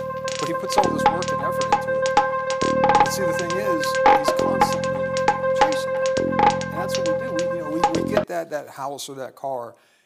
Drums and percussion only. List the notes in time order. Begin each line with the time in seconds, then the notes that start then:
0.28 closed hi-hat
0.32 closed hi-hat
0.35 closed hi-hat
0.39 closed hi-hat
0.43 closed hi-hat
0.47 closed hi-hat
0.72 closed hi-hat
0.78 percussion blips
0.84 closed hi-hat
1.06 percussion blips
1.22 closed hi-hat
1.28 closed hi-hat
1.61 closed hi-hat
1.72 closed hi-hat, percussion blips
2.06 closed hi-hat
2.17 closed hi-hat, percussion blips
2.50 closed hi-hat
2.61 closed hi-hat
2.64 closed hi-hat
2.66 closed hi-hat
2.68 closed hi-hat
2.70 closed hi-hat
2.84 percussion blips
2.89 percussion blips
2.95 closed hi-hat, percussion blips
3.00 percussion blips
3.06 closed hi-hat
3.39 closed hi-hat
3.50 closed hi-hat
3.84 closed hi-hat
3.95 closed hi-hat
4.06 percussion blips
4.08 percussion blips
4.10 percussion blips
4.12 percussion blips
4.15 percussion blips
4.28 closed hi-hat, percussion blips
4.39 closed hi-hat
4.61 percussion blips
4.73 closed hi-hat
4.84 closed hi-hat
5.17 closed hi-hat
5.28 closed hi-hat, percussion blips
5.61 closed hi-hat, percussion blips
5.72 closed hi-hat
6.06 closed hi-hat
6.17 closed hi-hat
6.39 percussion blips
6.43 percussion blips
6.47 closed hi-hat, percussion blips
6.61 closed hi-hat
6.95 closed hi-hat
7.06 closed hi-hat
7.39 closed hi-hat
7.84 closed hi-hat, percussion blips
7.95 closed hi-hat
8.17 percussion blips